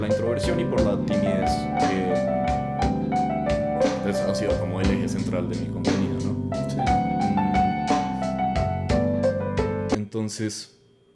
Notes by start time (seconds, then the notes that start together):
Already playing: G1 D3 G3 B3 B4
0.10 C5, closed hi-hat
0.26 D5
0.43 C#2 G3 B3 D4 B4, kick, closed hi-hat
0.71 B4
0.76 D2 B2 C3 E3 F#3 C5, kick, closed hi-hat
1.10 D5, closed hi-hat
1.26 E5
1.42 F#5
1.47 kick, closed hi-hat
1.72 G5
1.77 F#5, closed hi-hat
1.81 C2, snare
2.10 D5
2.15 closed hi-hat
2.27 E5
2.44 C#2 F#5, kick
2.49 closed hi-hat
2.79 D2 E3 G3 C4 G5, kick, closed hi-hat
3.12 F#5
3.16 closed hi-hat
3.30 E5
3.46 D5, kick, closed hi-hat
3.75 B4
3.80 C2 C5, closed hi-hat
3.84 snare
4.14 D5, closed hi-hat
4.48 G#1 C5, kick, closed hi-hat
4.82 A1 C3 G3 B3 B4, kick, closed hi-hat
5.18 closed hi-hat
5.53 closed hi-hat
5.84 G1 C3 G3 B3, snare, closed hi-hat
6.20 closed hi-hat
6.52 C#2 E5, closed hi-hat
6.79 G5
6.87 D2 E3 F#3 C4 F#5, kick, closed hi-hat
7.20 G5, closed hi-hat
7.37 A5
7.54 F#5, kick, closed hi-hat
7.88 C2 F#5, snare, closed hi-hat
8.22 E5, closed hi-hat
8.38 F#5
8.56 F#1 E5, kick, closed hi-hat
8.89 G1 E3 A3 B3 D5, kick, closed hi-hat
9.23 C5, closed hi-hat
9.40 B4
9.57 A4, kick, closed hi-hat
9.90 E1 D3 F#3 G#3 C#4, closed hi-hat